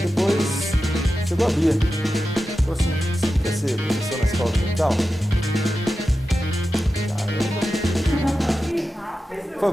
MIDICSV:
0, 0, Header, 1, 4, 480
1, 0, Start_track
1, 0, Key_signature, -4, "minor"
1, 0, Tempo, 437956
1, 1146, Time_signature, 4, 2, 24, 8
1, 9551, End_track
2, 0, Start_track
2, 0, Title_t, "Overdriven electric guitar"
2, 0, Program_c, 0, 29
2, 313, Note_on_c, 0, 49, 102
2, 412, Note_off_c, 0, 49, 0
2, 425, Note_on_c, 0, 49, 80
2, 539, Note_off_c, 0, 49, 0
2, 552, Note_on_c, 0, 49, 77
2, 623, Note_off_c, 0, 49, 0
2, 665, Note_on_c, 0, 55, 84
2, 745, Note_off_c, 0, 55, 0
2, 798, Note_on_c, 0, 51, 74
2, 866, Note_off_c, 0, 51, 0
2, 908, Note_on_c, 0, 51, 78
2, 1022, Note_off_c, 0, 51, 0
2, 1034, Note_on_c, 0, 49, 98
2, 1104, Note_off_c, 0, 49, 0
2, 1146, Note_on_c, 0, 53, 86
2, 1261, Note_off_c, 0, 53, 0
2, 1273, Note_on_c, 0, 56, 99
2, 1315, Note_off_c, 0, 56, 0
2, 1994, Note_on_c, 0, 53, 82
2, 2064, Note_off_c, 0, 53, 0
2, 2107, Note_on_c, 0, 51, 85
2, 2462, Note_off_c, 0, 51, 0
2, 2477, Note_on_c, 0, 53, 102
2, 2572, Note_off_c, 0, 53, 0
2, 2586, Note_on_c, 0, 53, 99
2, 2634, Note_off_c, 0, 53, 0
2, 2716, Note_on_c, 0, 56, 79
2, 2757, Note_off_c, 0, 56, 0
2, 3069, Note_on_c, 0, 60, 103
2, 3183, Note_off_c, 0, 60, 0
2, 3195, Note_on_c, 0, 51, 103
2, 3296, Note_off_c, 0, 51, 0
2, 3312, Note_on_c, 0, 53, 75
2, 3428, Note_off_c, 0, 53, 0
2, 3548, Note_on_c, 0, 53, 103
2, 3595, Note_off_c, 0, 53, 0
2, 3787, Note_on_c, 0, 56, 77
2, 3866, Note_off_c, 0, 56, 0
2, 4156, Note_on_c, 0, 51, 103
2, 4257, Note_off_c, 0, 51, 0
2, 4268, Note_on_c, 0, 60, 78
2, 4346, Note_off_c, 0, 60, 0
2, 4394, Note_on_c, 0, 63, 79
2, 4496, Note_off_c, 0, 63, 0
2, 4504, Note_on_c, 0, 56, 103
2, 4734, Note_off_c, 0, 56, 0
2, 4744, Note_on_c, 0, 53, 78
2, 4824, Note_off_c, 0, 53, 0
2, 4985, Note_on_c, 0, 53, 84
2, 5100, Note_off_c, 0, 53, 0
2, 5109, Note_on_c, 0, 56, 99
2, 5154, Note_off_c, 0, 56, 0
2, 5835, Note_on_c, 0, 53, 81
2, 5904, Note_off_c, 0, 53, 0
2, 5946, Note_on_c, 0, 51, 85
2, 6301, Note_off_c, 0, 51, 0
2, 6313, Note_on_c, 0, 53, 102
2, 6410, Note_off_c, 0, 53, 0
2, 6423, Note_on_c, 0, 53, 99
2, 6472, Note_off_c, 0, 53, 0
2, 6551, Note_on_c, 0, 56, 76
2, 6594, Note_off_c, 0, 56, 0
2, 6899, Note_on_c, 0, 60, 102
2, 7018, Note_off_c, 0, 60, 0
2, 7029, Note_on_c, 0, 51, 105
2, 7133, Note_off_c, 0, 51, 0
2, 7141, Note_on_c, 0, 53, 78
2, 7262, Note_off_c, 0, 53, 0
2, 7380, Note_on_c, 0, 53, 104
2, 7431, Note_off_c, 0, 53, 0
2, 7621, Note_on_c, 0, 56, 80
2, 7703, Note_off_c, 0, 56, 0
2, 7989, Note_on_c, 0, 51, 104
2, 8093, Note_off_c, 0, 51, 0
2, 8104, Note_on_c, 0, 60, 77
2, 8184, Note_off_c, 0, 60, 0
2, 8234, Note_on_c, 0, 63, 74
2, 8336, Note_off_c, 0, 63, 0
2, 8347, Note_on_c, 0, 56, 101
2, 8576, Note_off_c, 0, 56, 0
2, 8584, Note_on_c, 0, 53, 77
2, 8664, Note_off_c, 0, 53, 0
2, 8826, Note_on_c, 0, 51, 88
2, 8941, Note_off_c, 0, 51, 0
2, 8954, Note_on_c, 0, 55, 101
2, 8996, Note_off_c, 0, 55, 0
2, 9551, End_track
3, 0, Start_track
3, 0, Title_t, "Picked electric bass"
3, 0, Program_c, 1, 34
3, 0, Note_on_c, 1, 43, 91
3, 670, Note_off_c, 1, 43, 0
3, 670, Note_on_c, 1, 41, 97
3, 839, Note_off_c, 1, 41, 0
3, 908, Note_on_c, 1, 39, 106
3, 1078, Note_off_c, 1, 39, 0
3, 1151, Note_on_c, 1, 41, 102
3, 1813, Note_off_c, 1, 41, 0
3, 1868, Note_on_c, 1, 44, 93
3, 2532, Note_off_c, 1, 44, 0
3, 2835, Note_on_c, 1, 36, 95
3, 3002, Note_off_c, 1, 36, 0
3, 3069, Note_on_c, 1, 41, 104
3, 3732, Note_off_c, 1, 41, 0
3, 3789, Note_on_c, 1, 44, 92
3, 4452, Note_off_c, 1, 44, 0
3, 4750, Note_on_c, 1, 41, 103
3, 4919, Note_off_c, 1, 41, 0
3, 4990, Note_on_c, 1, 41, 101
3, 5653, Note_off_c, 1, 41, 0
3, 5706, Note_on_c, 1, 44, 94
3, 6371, Note_off_c, 1, 44, 0
3, 6664, Note_on_c, 1, 36, 91
3, 6836, Note_off_c, 1, 36, 0
3, 6917, Note_on_c, 1, 41, 102
3, 7577, Note_off_c, 1, 41, 0
3, 7625, Note_on_c, 1, 44, 90
3, 8290, Note_off_c, 1, 44, 0
3, 8585, Note_on_c, 1, 41, 96
3, 8757, Note_off_c, 1, 41, 0
3, 8831, Note_on_c, 1, 39, 100
3, 9493, Note_off_c, 1, 39, 0
3, 9551, End_track
4, 0, Start_track
4, 0, Title_t, "Drums"
4, 74, Note_on_c, 9, 42, 41
4, 183, Note_off_c, 9, 42, 0
4, 186, Note_on_c, 9, 42, 79
4, 188, Note_on_c, 9, 38, 117
4, 296, Note_off_c, 9, 42, 0
4, 298, Note_off_c, 9, 38, 0
4, 313, Note_on_c, 9, 38, 107
4, 314, Note_on_c, 9, 42, 85
4, 423, Note_off_c, 9, 38, 0
4, 424, Note_off_c, 9, 42, 0
4, 424, Note_on_c, 9, 38, 114
4, 432, Note_on_c, 9, 42, 86
4, 534, Note_off_c, 9, 38, 0
4, 542, Note_off_c, 9, 42, 0
4, 668, Note_on_c, 9, 42, 87
4, 777, Note_off_c, 9, 42, 0
4, 805, Note_on_c, 9, 36, 102
4, 905, Note_on_c, 9, 38, 46
4, 914, Note_off_c, 9, 36, 0
4, 916, Note_on_c, 9, 42, 74
4, 1015, Note_off_c, 9, 38, 0
4, 1025, Note_off_c, 9, 42, 0
4, 1034, Note_on_c, 9, 38, 47
4, 1143, Note_off_c, 9, 38, 0
4, 1150, Note_on_c, 9, 36, 101
4, 1153, Note_on_c, 9, 42, 90
4, 1260, Note_off_c, 9, 36, 0
4, 1263, Note_off_c, 9, 42, 0
4, 1386, Note_on_c, 9, 42, 63
4, 1495, Note_off_c, 9, 42, 0
4, 1516, Note_on_c, 9, 38, 50
4, 1620, Note_off_c, 9, 38, 0
4, 1620, Note_on_c, 9, 38, 117
4, 1634, Note_on_c, 9, 42, 87
4, 1730, Note_off_c, 9, 38, 0
4, 1744, Note_off_c, 9, 42, 0
4, 1758, Note_on_c, 9, 38, 45
4, 1868, Note_off_c, 9, 38, 0
4, 1873, Note_on_c, 9, 42, 65
4, 1982, Note_off_c, 9, 42, 0
4, 1992, Note_on_c, 9, 36, 105
4, 2102, Note_off_c, 9, 36, 0
4, 2105, Note_on_c, 9, 42, 87
4, 2214, Note_off_c, 9, 42, 0
4, 2236, Note_on_c, 9, 38, 49
4, 2346, Note_off_c, 9, 38, 0
4, 2348, Note_on_c, 9, 38, 52
4, 2352, Note_on_c, 9, 42, 70
4, 2457, Note_off_c, 9, 38, 0
4, 2462, Note_off_c, 9, 42, 0
4, 2590, Note_on_c, 9, 38, 126
4, 2592, Note_on_c, 9, 42, 90
4, 2700, Note_off_c, 9, 38, 0
4, 2702, Note_off_c, 9, 42, 0
4, 2714, Note_on_c, 9, 38, 52
4, 2823, Note_off_c, 9, 38, 0
4, 2827, Note_on_c, 9, 42, 68
4, 2834, Note_on_c, 9, 36, 98
4, 2936, Note_off_c, 9, 42, 0
4, 2943, Note_off_c, 9, 36, 0
4, 3067, Note_on_c, 9, 36, 120
4, 3071, Note_on_c, 9, 42, 89
4, 3177, Note_off_c, 9, 36, 0
4, 3180, Note_off_c, 9, 42, 0
4, 3299, Note_on_c, 9, 42, 65
4, 3408, Note_off_c, 9, 42, 0
4, 3437, Note_on_c, 9, 42, 44
4, 3542, Note_off_c, 9, 42, 0
4, 3542, Note_on_c, 9, 38, 112
4, 3542, Note_on_c, 9, 42, 89
4, 3651, Note_off_c, 9, 38, 0
4, 3651, Note_off_c, 9, 42, 0
4, 3678, Note_on_c, 9, 36, 105
4, 3775, Note_on_c, 9, 38, 38
4, 3782, Note_on_c, 9, 42, 72
4, 3788, Note_off_c, 9, 36, 0
4, 3885, Note_off_c, 9, 38, 0
4, 3892, Note_off_c, 9, 42, 0
4, 3904, Note_on_c, 9, 42, 45
4, 4014, Note_off_c, 9, 42, 0
4, 4028, Note_on_c, 9, 42, 92
4, 4137, Note_off_c, 9, 42, 0
4, 4270, Note_on_c, 9, 42, 72
4, 4275, Note_on_c, 9, 38, 116
4, 4380, Note_off_c, 9, 42, 0
4, 4385, Note_off_c, 9, 38, 0
4, 4507, Note_on_c, 9, 42, 90
4, 4617, Note_off_c, 9, 42, 0
4, 4632, Note_on_c, 9, 36, 108
4, 4742, Note_off_c, 9, 36, 0
4, 4745, Note_on_c, 9, 38, 48
4, 4747, Note_on_c, 9, 42, 72
4, 4855, Note_off_c, 9, 38, 0
4, 4857, Note_off_c, 9, 42, 0
4, 4875, Note_on_c, 9, 38, 42
4, 4983, Note_on_c, 9, 42, 85
4, 4985, Note_off_c, 9, 38, 0
4, 4989, Note_on_c, 9, 36, 108
4, 5092, Note_off_c, 9, 42, 0
4, 5099, Note_off_c, 9, 36, 0
4, 5222, Note_on_c, 9, 42, 67
4, 5332, Note_off_c, 9, 42, 0
4, 5366, Note_on_c, 9, 38, 58
4, 5467, Note_off_c, 9, 38, 0
4, 5467, Note_on_c, 9, 38, 116
4, 5468, Note_on_c, 9, 42, 82
4, 5576, Note_off_c, 9, 38, 0
4, 5578, Note_off_c, 9, 42, 0
4, 5592, Note_on_c, 9, 38, 47
4, 5702, Note_off_c, 9, 38, 0
4, 5714, Note_on_c, 9, 42, 62
4, 5823, Note_off_c, 9, 42, 0
4, 5834, Note_on_c, 9, 36, 102
4, 5943, Note_off_c, 9, 36, 0
4, 5949, Note_on_c, 9, 42, 93
4, 6058, Note_off_c, 9, 42, 0
4, 6076, Note_on_c, 9, 38, 51
4, 6185, Note_off_c, 9, 38, 0
4, 6191, Note_on_c, 9, 38, 57
4, 6193, Note_on_c, 9, 42, 73
4, 6301, Note_off_c, 9, 38, 0
4, 6303, Note_off_c, 9, 42, 0
4, 6432, Note_on_c, 9, 42, 100
4, 6433, Note_on_c, 9, 38, 124
4, 6541, Note_off_c, 9, 42, 0
4, 6542, Note_off_c, 9, 38, 0
4, 6564, Note_on_c, 9, 38, 49
4, 6663, Note_on_c, 9, 36, 94
4, 6671, Note_on_c, 9, 42, 70
4, 6673, Note_off_c, 9, 38, 0
4, 6772, Note_off_c, 9, 36, 0
4, 6780, Note_off_c, 9, 42, 0
4, 6908, Note_on_c, 9, 42, 89
4, 6916, Note_on_c, 9, 36, 116
4, 7018, Note_off_c, 9, 42, 0
4, 7026, Note_off_c, 9, 36, 0
4, 7156, Note_on_c, 9, 42, 68
4, 7266, Note_off_c, 9, 42, 0
4, 7272, Note_on_c, 9, 42, 45
4, 7381, Note_off_c, 9, 42, 0
4, 7389, Note_on_c, 9, 38, 127
4, 7389, Note_on_c, 9, 42, 83
4, 7498, Note_off_c, 9, 42, 0
4, 7499, Note_off_c, 9, 38, 0
4, 7517, Note_on_c, 9, 36, 94
4, 7624, Note_on_c, 9, 42, 64
4, 7626, Note_off_c, 9, 36, 0
4, 7632, Note_on_c, 9, 38, 36
4, 7734, Note_off_c, 9, 42, 0
4, 7741, Note_off_c, 9, 38, 0
4, 7760, Note_on_c, 9, 42, 45
4, 7870, Note_off_c, 9, 42, 0
4, 7870, Note_on_c, 9, 42, 97
4, 7979, Note_off_c, 9, 42, 0
4, 8113, Note_on_c, 9, 38, 97
4, 8115, Note_on_c, 9, 42, 87
4, 8223, Note_off_c, 9, 38, 0
4, 8225, Note_off_c, 9, 42, 0
4, 8345, Note_on_c, 9, 42, 89
4, 8354, Note_on_c, 9, 38, 117
4, 8455, Note_off_c, 9, 42, 0
4, 8463, Note_off_c, 9, 38, 0
4, 8474, Note_on_c, 9, 38, 100
4, 8480, Note_on_c, 9, 42, 86
4, 8584, Note_off_c, 9, 38, 0
4, 8589, Note_off_c, 9, 42, 0
4, 8589, Note_on_c, 9, 38, 102
4, 8599, Note_on_c, 9, 42, 78
4, 8699, Note_off_c, 9, 38, 0
4, 8708, Note_off_c, 9, 42, 0
4, 8715, Note_on_c, 9, 38, 120
4, 8715, Note_on_c, 9, 42, 86
4, 8824, Note_off_c, 9, 38, 0
4, 8825, Note_off_c, 9, 42, 0
4, 8831, Note_on_c, 9, 36, 114
4, 8832, Note_on_c, 9, 42, 83
4, 8941, Note_off_c, 9, 36, 0
4, 8941, Note_off_c, 9, 42, 0
4, 9066, Note_on_c, 9, 42, 72
4, 9175, Note_off_c, 9, 42, 0
4, 9199, Note_on_c, 9, 38, 55
4, 9303, Note_off_c, 9, 38, 0
4, 9303, Note_on_c, 9, 38, 127
4, 9306, Note_on_c, 9, 42, 97
4, 9412, Note_off_c, 9, 38, 0
4, 9416, Note_off_c, 9, 42, 0
4, 9440, Note_on_c, 9, 38, 49
4, 9550, Note_off_c, 9, 38, 0
4, 9551, End_track
0, 0, End_of_file